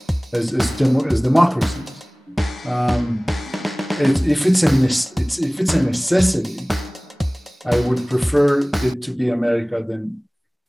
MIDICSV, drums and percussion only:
0, 0, Header, 1, 2, 480
1, 0, Start_track
1, 0, Tempo, 508475
1, 84, Time_signature, 4, 2, 24, 8
1, 8437, End_track
2, 0, Start_track
2, 0, Title_t, "Drums"
2, 82, Note_on_c, 9, 54, 49
2, 84, Note_on_c, 9, 42, 84
2, 85, Note_on_c, 9, 36, 116
2, 177, Note_off_c, 9, 54, 0
2, 178, Note_off_c, 9, 42, 0
2, 179, Note_off_c, 9, 36, 0
2, 217, Note_on_c, 9, 42, 34
2, 221, Note_on_c, 9, 54, 37
2, 311, Note_off_c, 9, 42, 0
2, 315, Note_off_c, 9, 54, 0
2, 325, Note_on_c, 9, 54, 61
2, 328, Note_on_c, 9, 42, 75
2, 420, Note_off_c, 9, 54, 0
2, 422, Note_off_c, 9, 42, 0
2, 453, Note_on_c, 9, 42, 58
2, 548, Note_off_c, 9, 42, 0
2, 564, Note_on_c, 9, 36, 117
2, 569, Note_on_c, 9, 38, 112
2, 569, Note_on_c, 9, 42, 99
2, 570, Note_on_c, 9, 54, 107
2, 576, Note_on_c, 9, 39, 95
2, 658, Note_off_c, 9, 36, 0
2, 663, Note_off_c, 9, 38, 0
2, 663, Note_off_c, 9, 42, 0
2, 664, Note_off_c, 9, 54, 0
2, 671, Note_off_c, 9, 39, 0
2, 705, Note_on_c, 9, 42, 37
2, 799, Note_off_c, 9, 42, 0
2, 802, Note_on_c, 9, 42, 80
2, 808, Note_on_c, 9, 54, 50
2, 896, Note_off_c, 9, 42, 0
2, 903, Note_off_c, 9, 54, 0
2, 941, Note_on_c, 9, 42, 54
2, 1036, Note_off_c, 9, 42, 0
2, 1037, Note_on_c, 9, 54, 47
2, 1042, Note_on_c, 9, 36, 104
2, 1043, Note_on_c, 9, 42, 86
2, 1132, Note_off_c, 9, 54, 0
2, 1137, Note_off_c, 9, 36, 0
2, 1138, Note_off_c, 9, 42, 0
2, 1173, Note_on_c, 9, 54, 34
2, 1176, Note_on_c, 9, 42, 38
2, 1268, Note_off_c, 9, 54, 0
2, 1271, Note_off_c, 9, 42, 0
2, 1280, Note_on_c, 9, 54, 52
2, 1285, Note_on_c, 9, 42, 59
2, 1375, Note_off_c, 9, 54, 0
2, 1380, Note_off_c, 9, 42, 0
2, 1423, Note_on_c, 9, 42, 45
2, 1517, Note_off_c, 9, 42, 0
2, 1520, Note_on_c, 9, 54, 95
2, 1525, Note_on_c, 9, 36, 121
2, 1526, Note_on_c, 9, 42, 93
2, 1534, Note_on_c, 9, 38, 122
2, 1541, Note_on_c, 9, 39, 89
2, 1615, Note_off_c, 9, 54, 0
2, 1619, Note_off_c, 9, 36, 0
2, 1620, Note_off_c, 9, 42, 0
2, 1628, Note_off_c, 9, 38, 0
2, 1635, Note_off_c, 9, 39, 0
2, 1660, Note_on_c, 9, 42, 36
2, 1754, Note_off_c, 9, 42, 0
2, 1755, Note_on_c, 9, 54, 47
2, 1768, Note_on_c, 9, 42, 77
2, 1850, Note_off_c, 9, 54, 0
2, 1862, Note_off_c, 9, 42, 0
2, 1896, Note_on_c, 9, 42, 54
2, 1898, Note_on_c, 9, 54, 36
2, 1990, Note_off_c, 9, 42, 0
2, 1992, Note_off_c, 9, 54, 0
2, 2243, Note_on_c, 9, 36, 110
2, 2243, Note_on_c, 9, 49, 78
2, 2248, Note_on_c, 9, 38, 96
2, 2337, Note_off_c, 9, 36, 0
2, 2338, Note_off_c, 9, 49, 0
2, 2342, Note_off_c, 9, 38, 0
2, 2723, Note_on_c, 9, 36, 114
2, 2728, Note_on_c, 9, 38, 106
2, 2817, Note_off_c, 9, 36, 0
2, 2823, Note_off_c, 9, 38, 0
2, 3096, Note_on_c, 9, 49, 82
2, 3097, Note_on_c, 9, 36, 107
2, 3101, Note_on_c, 9, 38, 112
2, 3190, Note_off_c, 9, 49, 0
2, 3191, Note_off_c, 9, 36, 0
2, 3195, Note_off_c, 9, 38, 0
2, 3339, Note_on_c, 9, 38, 82
2, 3434, Note_off_c, 9, 38, 0
2, 3445, Note_on_c, 9, 38, 100
2, 3539, Note_off_c, 9, 38, 0
2, 3579, Note_on_c, 9, 38, 83
2, 3673, Note_off_c, 9, 38, 0
2, 3685, Note_on_c, 9, 38, 101
2, 3779, Note_off_c, 9, 38, 0
2, 3821, Note_on_c, 9, 38, 93
2, 3915, Note_off_c, 9, 38, 0
2, 3922, Note_on_c, 9, 54, 53
2, 3923, Note_on_c, 9, 36, 118
2, 3923, Note_on_c, 9, 42, 81
2, 4017, Note_off_c, 9, 36, 0
2, 4017, Note_off_c, 9, 42, 0
2, 4017, Note_off_c, 9, 54, 0
2, 4054, Note_on_c, 9, 42, 34
2, 4061, Note_on_c, 9, 54, 36
2, 4148, Note_off_c, 9, 42, 0
2, 4155, Note_off_c, 9, 54, 0
2, 4165, Note_on_c, 9, 42, 74
2, 4166, Note_on_c, 9, 54, 60
2, 4259, Note_off_c, 9, 42, 0
2, 4260, Note_off_c, 9, 54, 0
2, 4292, Note_on_c, 9, 42, 64
2, 4302, Note_on_c, 9, 54, 33
2, 4386, Note_off_c, 9, 42, 0
2, 4397, Note_off_c, 9, 54, 0
2, 4402, Note_on_c, 9, 36, 116
2, 4405, Note_on_c, 9, 38, 106
2, 4405, Note_on_c, 9, 42, 98
2, 4408, Note_on_c, 9, 54, 100
2, 4413, Note_on_c, 9, 39, 93
2, 4497, Note_off_c, 9, 36, 0
2, 4500, Note_off_c, 9, 38, 0
2, 4500, Note_off_c, 9, 42, 0
2, 4502, Note_off_c, 9, 54, 0
2, 4507, Note_off_c, 9, 39, 0
2, 4541, Note_on_c, 9, 42, 38
2, 4636, Note_off_c, 9, 42, 0
2, 4639, Note_on_c, 9, 42, 79
2, 4647, Note_on_c, 9, 54, 49
2, 4733, Note_off_c, 9, 42, 0
2, 4741, Note_off_c, 9, 54, 0
2, 4778, Note_on_c, 9, 42, 52
2, 4873, Note_off_c, 9, 42, 0
2, 4878, Note_on_c, 9, 42, 90
2, 4878, Note_on_c, 9, 54, 49
2, 4881, Note_on_c, 9, 36, 109
2, 4972, Note_off_c, 9, 54, 0
2, 4973, Note_off_c, 9, 42, 0
2, 4975, Note_off_c, 9, 36, 0
2, 5014, Note_on_c, 9, 42, 37
2, 5109, Note_off_c, 9, 42, 0
2, 5122, Note_on_c, 9, 54, 44
2, 5123, Note_on_c, 9, 42, 60
2, 5217, Note_off_c, 9, 42, 0
2, 5217, Note_off_c, 9, 54, 0
2, 5260, Note_on_c, 9, 42, 46
2, 5355, Note_off_c, 9, 42, 0
2, 5363, Note_on_c, 9, 54, 95
2, 5364, Note_on_c, 9, 42, 89
2, 5365, Note_on_c, 9, 36, 115
2, 5372, Note_on_c, 9, 38, 112
2, 5379, Note_on_c, 9, 39, 95
2, 5458, Note_off_c, 9, 42, 0
2, 5458, Note_off_c, 9, 54, 0
2, 5459, Note_off_c, 9, 36, 0
2, 5466, Note_off_c, 9, 38, 0
2, 5474, Note_off_c, 9, 39, 0
2, 5497, Note_on_c, 9, 42, 34
2, 5591, Note_off_c, 9, 42, 0
2, 5596, Note_on_c, 9, 54, 52
2, 5604, Note_on_c, 9, 42, 78
2, 5691, Note_off_c, 9, 54, 0
2, 5699, Note_off_c, 9, 42, 0
2, 5736, Note_on_c, 9, 42, 51
2, 5739, Note_on_c, 9, 54, 33
2, 5831, Note_off_c, 9, 42, 0
2, 5833, Note_off_c, 9, 54, 0
2, 5841, Note_on_c, 9, 54, 51
2, 5843, Note_on_c, 9, 42, 83
2, 5844, Note_on_c, 9, 36, 110
2, 5935, Note_off_c, 9, 54, 0
2, 5937, Note_off_c, 9, 42, 0
2, 5938, Note_off_c, 9, 36, 0
2, 5978, Note_on_c, 9, 42, 35
2, 5979, Note_on_c, 9, 54, 33
2, 6073, Note_off_c, 9, 42, 0
2, 6074, Note_off_c, 9, 54, 0
2, 6084, Note_on_c, 9, 54, 61
2, 6087, Note_on_c, 9, 42, 69
2, 6178, Note_off_c, 9, 54, 0
2, 6181, Note_off_c, 9, 42, 0
2, 6213, Note_on_c, 9, 42, 59
2, 6221, Note_on_c, 9, 54, 29
2, 6308, Note_off_c, 9, 42, 0
2, 6315, Note_off_c, 9, 54, 0
2, 6324, Note_on_c, 9, 36, 118
2, 6327, Note_on_c, 9, 54, 100
2, 6328, Note_on_c, 9, 38, 120
2, 6328, Note_on_c, 9, 42, 100
2, 6336, Note_on_c, 9, 39, 87
2, 6418, Note_off_c, 9, 36, 0
2, 6422, Note_off_c, 9, 54, 0
2, 6423, Note_off_c, 9, 38, 0
2, 6423, Note_off_c, 9, 42, 0
2, 6430, Note_off_c, 9, 39, 0
2, 6465, Note_on_c, 9, 42, 35
2, 6560, Note_off_c, 9, 42, 0
2, 6561, Note_on_c, 9, 42, 79
2, 6568, Note_on_c, 9, 54, 51
2, 6655, Note_off_c, 9, 42, 0
2, 6663, Note_off_c, 9, 54, 0
2, 6703, Note_on_c, 9, 42, 58
2, 6797, Note_on_c, 9, 54, 48
2, 6798, Note_off_c, 9, 42, 0
2, 6800, Note_on_c, 9, 42, 89
2, 6802, Note_on_c, 9, 36, 102
2, 6892, Note_off_c, 9, 54, 0
2, 6894, Note_off_c, 9, 42, 0
2, 6896, Note_off_c, 9, 36, 0
2, 6934, Note_on_c, 9, 54, 34
2, 6936, Note_on_c, 9, 42, 36
2, 7029, Note_off_c, 9, 54, 0
2, 7030, Note_off_c, 9, 42, 0
2, 7041, Note_on_c, 9, 54, 47
2, 7044, Note_on_c, 9, 42, 63
2, 7135, Note_off_c, 9, 54, 0
2, 7138, Note_off_c, 9, 42, 0
2, 7181, Note_on_c, 9, 42, 48
2, 7276, Note_off_c, 9, 42, 0
2, 7282, Note_on_c, 9, 54, 91
2, 7285, Note_on_c, 9, 36, 123
2, 7285, Note_on_c, 9, 42, 91
2, 7292, Note_on_c, 9, 38, 115
2, 7300, Note_on_c, 9, 39, 91
2, 7377, Note_off_c, 9, 54, 0
2, 7379, Note_off_c, 9, 42, 0
2, 7380, Note_off_c, 9, 36, 0
2, 7387, Note_off_c, 9, 38, 0
2, 7394, Note_off_c, 9, 39, 0
2, 7416, Note_on_c, 9, 42, 35
2, 7510, Note_off_c, 9, 42, 0
2, 7518, Note_on_c, 9, 54, 48
2, 7525, Note_on_c, 9, 42, 76
2, 7612, Note_off_c, 9, 54, 0
2, 7619, Note_off_c, 9, 42, 0
2, 7653, Note_on_c, 9, 42, 53
2, 7660, Note_on_c, 9, 54, 31
2, 7747, Note_off_c, 9, 42, 0
2, 7755, Note_off_c, 9, 54, 0
2, 7762, Note_on_c, 9, 54, 49
2, 7764, Note_on_c, 9, 36, 114
2, 7764, Note_on_c, 9, 42, 83
2, 7856, Note_off_c, 9, 54, 0
2, 7858, Note_off_c, 9, 36, 0
2, 7859, Note_off_c, 9, 42, 0
2, 7895, Note_on_c, 9, 42, 35
2, 7903, Note_on_c, 9, 54, 35
2, 7989, Note_off_c, 9, 42, 0
2, 7997, Note_off_c, 9, 54, 0
2, 8005, Note_on_c, 9, 42, 76
2, 8008, Note_on_c, 9, 54, 57
2, 8100, Note_off_c, 9, 42, 0
2, 8102, Note_off_c, 9, 54, 0
2, 8132, Note_on_c, 9, 42, 64
2, 8145, Note_on_c, 9, 54, 31
2, 8227, Note_off_c, 9, 42, 0
2, 8239, Note_off_c, 9, 54, 0
2, 8243, Note_on_c, 9, 36, 122
2, 8248, Note_on_c, 9, 38, 108
2, 8248, Note_on_c, 9, 42, 97
2, 8252, Note_on_c, 9, 54, 94
2, 8255, Note_on_c, 9, 39, 86
2, 8338, Note_off_c, 9, 36, 0
2, 8342, Note_off_c, 9, 38, 0
2, 8342, Note_off_c, 9, 42, 0
2, 8346, Note_off_c, 9, 54, 0
2, 8350, Note_off_c, 9, 39, 0
2, 8383, Note_on_c, 9, 42, 33
2, 8437, Note_off_c, 9, 42, 0
2, 8437, End_track
0, 0, End_of_file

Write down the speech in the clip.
as as, demo, as democracies. Um, it, if it's a it's if it's a necessity, I would prefer it to be America than